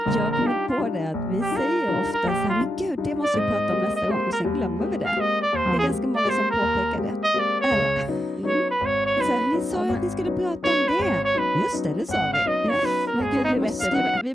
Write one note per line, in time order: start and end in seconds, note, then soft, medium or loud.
0.00 0.31 A#4 medium
0.06 0.37 A#1 medium
0.06 0.37 D3 medium
0.31 0.48 A#4 loud
0.41 0.66 G3 medium
0.41 0.66 D4 soft
0.41 0.67 D#4 soft
0.41 0.67 F4 medium
0.47 0.68 G4 medium
0.69 0.80 F4 medium
0.78 1.03 G3 medium
0.78 1.03 D4 medium
0.78 1.03 D#4 soft
0.78 1.04 F4 medium
1.14 1.46 A#1 medium
1.41 1.58 G4 medium
1.51 1.76 G3 soft
1.51 1.76 D4 medium
1.51 1.76 D#4 soft
1.51 1.77 F4 medium
1.57 2.13 A#4 medium
1.88 2.13 G3 medium
1.88 2.13 D4 medium
1.88 2.13 D#4 soft
1.88 2.13 F4 medium
2.14 2.30 A#4 medium
2.25 2.56 A#1 medium
2.25 2.49 G4 medium
2.49 2.61 F4 medium
2.60 2.85 G3 soft
2.60 2.85 D4 soft
2.60 2.86 D#4 soft
2.60 2.86 F4 medium
2.98 3.22 G3 medium
2.98 3.22 D4 soft
2.98 3.22 D#4 medium
2.98 3.23 F4 medium
3.23 3.40 D5 loud
3.34 3.65 G#2 medium
3.34 3.65 C4 medium
3.38 3.96 D#5 medium
3.71 3.95 G#3 medium
3.71 3.95 A#3 soft
3.71 3.96 C4 soft
3.71 3.96 G4 medium
3.96 4.13 D#5 medium
4.08 4.32 G#3 medium
4.08 4.32 A#3 medium
4.08 4.32 C4 soft
4.08 4.32 G4 medium
4.08 4.32 C5 medium
4.33 4.40 A#4 loud
4.44 4.75 D#2 medium
4.44 4.76 G3 medium
4.79 5.04 G#3 medium
4.79 5.04 A#3 soft
4.79 5.04 C4 medium
4.79 5.05 G4 medium
5.06 5.22 F5 medium
5.16 5.41 G#3 medium
5.16 5.41 A#3 medium
5.16 5.41 C4 soft
5.16 5.41 G4 medium
5.20 5.42 D#5 loud
5.42 5.57 D5 loud
5.53 5.84 D#2 medium
5.53 5.78 C5 loud
5.79 5.86 G#4 loud
5.87 6.13 G#3 medium
5.87 6.13 A#3 soft
5.87 6.13 C4 soft
5.87 6.13 G4 medium
6.16 6.31 D5 loud
6.25 6.50 G#3 medium
6.25 6.50 A#3 medium
6.25 6.50 C4 medium
6.25 6.50 G4 medium
6.30 6.50 C5 loud
6.51 6.96 A#4 loud
6.62 6.93 D#2 medium
6.98 7.23 G#3 medium
6.98 7.23 A#3 soft
6.98 7.23 C4 medium
6.98 7.23 G4 medium
7.24 7.41 D#5 loud
7.34 7.59 G#3 medium
7.34 7.59 A#3 medium
7.34 7.59 C4 medium
7.34 7.59 G4 medium
7.39 7.60 D5 loud
7.61 8.06 C#5 loud
7.70 8.02 C#2 medium
7.70 8.02 C#3 medium
8.07 8.32 F#3 medium
8.07 8.32 B3 soft
8.07 8.33 C#4 soft
8.07 8.32 D#4 medium
8.43 8.68 F#3 medium
8.43 8.68 B3 soft
8.43 8.68 C#4 medium
8.43 8.69 D#4 medium
8.43 8.67 C#5 medium
8.71 8.87 B4 medium
8.81 9.12 G#1 medium
8.86 9.06 C#5 medium
9.06 9.22 C#5 loud
9.17 9.42 F#3 medium
9.17 9.42 B3 soft
9.17 9.42 C#4 soft
9.17 9.42 D#4 medium
9.17 9.55 B4 medium
9.53 9.78 F#3 medium
9.53 9.78 B3 soft
9.53 9.78 C#4 medium
9.53 9.78 D#4 medium
9.89 10.21 G#1 medium
10.26 10.51 F#3 medium
10.26 10.51 B3 soft
10.26 10.51 C#4 soft
10.26 10.51 D#4 medium
10.63 10.87 F#3 medium
10.63 10.88 B3 medium
10.63 10.88 C#4 soft
10.63 10.88 D#4 medium
10.63 10.89 C#5 loud
10.88 11.04 B4 loud
10.99 11.31 G#1 medium
10.99 11.24 C#5 medium
11.25 11.40 C#5 loud
11.35 11.60 F#3 medium
11.35 11.60 B3 soft
11.35 11.60 C#4 soft
11.35 11.60 D#4 medium
11.35 11.74 B4 loud
11.72 11.97 F#3 medium
11.72 11.97 B3 medium
11.72 11.97 C#4 medium
11.72 11.97 D#4 medium
12.09 12.40 G#1 medium
12.09 12.32 F#5 medium
12.33 12.49 F5 loud
12.45 12.70 F#3 medium
12.45 12.70 B3 soft
12.45 12.70 C#4 soft
12.45 12.70 D#4 medium
12.45 12.71 D#5 loud
12.69 12.87 C#5 medium
12.82 13.06 F#3 medium
12.82 13.06 B3 medium
12.82 13.07 C#4 medium
12.82 13.07 D#4 medium
12.82 13.07 B4 medium
13.07 13.24 A#4 medium
13.19 13.50 G#1 medium
13.19 13.44 G#4 medium
13.44 13.52 D#4 loud
13.54 13.79 F#3 medium
13.54 13.80 B3 medium
13.54 13.80 C#4 soft
13.54 13.80 D#4 medium
13.80 13.96 F5 medium
13.91 14.16 F#3 medium
13.91 14.16 B3 medium
13.91 14.16 C#4 medium
13.91 14.16 D#4 medium
13.91 14.19 F#5 loud
14.17 14.21 F5 loud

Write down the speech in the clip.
jag har kommit på det att vi säger ofta så här, men gud, det måste vi prata om nästa gång och sen glömmer vi det. Det är Ja. ganska många som påpekar det. Är det? Mm. Så här, ni sa Ja, men- att ni skulle prata om det. Just det, det sa vi. Ja. Men gud, vi, måste skriva, vi